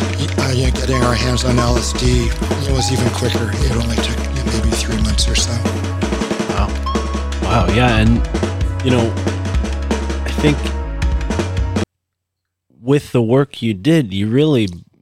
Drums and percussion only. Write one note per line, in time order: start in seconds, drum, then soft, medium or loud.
0.01 snare loud
0.01 ride medium
0.09 snare soft
0.09 ride medium
0.19 snare soft
0.28 ride medium
0.38 snare loud
0.65 kick loud
0.65 ride medium
0.74 snare medium
0.84 ride medium
0.92 ride soft
1.02 snare loud
1.02 ride loud
1.11 snare soft
1.20 snare soft
1.20 ride medium
1.40 ride medium
1.48 snare soft
1.58 snare medium
1.58 ride medium
1.68 kick loud
1.76 snare loud
1.76 ride medium
1.94 snare medium
1.94 ride medium
2.05 kick medium
2.13 kick loud
2.13 ride medium
2.23 kick loud
2.32 ride medium
2.41 snare medium
2.51 snare loud
2.51 ride medium
2.69 kick medium
2.69 ride medium
2.88 ride medium
2.98 snare medium
3.06 snare loud
3.06 ride medium
3.24 snare medium
3.24 ride medium
3.35 snare loud
3.35 ride medium
3.52 snare soft
3.52 ride medium
3.61 kick loud
3.61 ride medium
3.71 snare medium
3.80 ride medium
3.90 ride soft
3.98 snare loud
3.98 ride loud
4.08 snare medium
4.17 snare soft
4.17 ride medium
4.36 ride medium
4.46 snare medium
4.54 snare medium
4.54 ride medium
4.64 kick medium
4.72 snare loud
4.72 ride medium
4.90 snare medium
4.90 ride medium
5.01 kick loud
5.09 kick loud
5.09 ride medium
5.19 kick loud
5.27 kick loud
5.27 ride medium
5.38 snare soft
5.47 ride medium
5.56 ride soft
5.65 snare loud
5.65 ride medium
5.75 snare soft
5.83 snare soft
5.83 ride medium
6.01 snare loud
6.01 ride medium
6.12 snare loud
6.12 ride medium
6.21 snare loud
6.21 ride medium
6.30 snare loud
6.30 ride medium
6.39 snare loud
6.39 ride medium
6.49 snare loud
6.49 ride medium
6.57 kick loud
6.57 ride medium
6.68 snare soft
6.75 ride medium
6.87 ride soft
6.95 snare loud
6.95 ride loud
7.05 snare soft
7.13 snare medium
7.13 ride medium
7.32 ride loud
7.42 snare medium
7.51 snare soft
7.51 ride medium
7.61 kick medium
7.68 snare loud
7.68 ride loud
7.87 snare medium
7.87 ride medium
7.97 kick loud
8.06 kick loud
8.06 ride medium
8.16 kick medium
8.25 ride medium
8.34 snare medium
8.43 snare loud
8.43 ride medium
8.61 kick medium
8.61 ride medium
8.79 ride medium
8.89 snare medium
8.98 snare loud
8.98 ride medium
9.17 snare soft
9.17 ride medium
9.27 snare loud
9.27 ride medium
9.45 snare soft
9.45 ride medium
9.54 kick loud
9.54 ride medium
9.64 snare medium
9.72 ride medium
9.82 ride soft
9.91 snare loud
9.91 ride medium
10.01 snare soft
10.09 snare soft
10.09 ride medium
10.28 ride medium
10.38 snare medium
10.47 snare loud
10.47 ride medium
10.57 snare soft
10.65 snare soft
10.65 ride medium
11.02 kick loud
11.02 ride medium
11.12 kick loud
11.21 ride medium
11.30 snare medium
11.39 snare loud
11.39 ride loud
11.57 kick loud
11.57 ride medium
11.76 snare medium
11.76 ride medium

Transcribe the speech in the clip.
uh, you know, getting our hands on LSD, you know, was even quicker. It only took you know, maybe three months or so. Wow. Wow. Yeah. And, you know, I think with the work you did, you really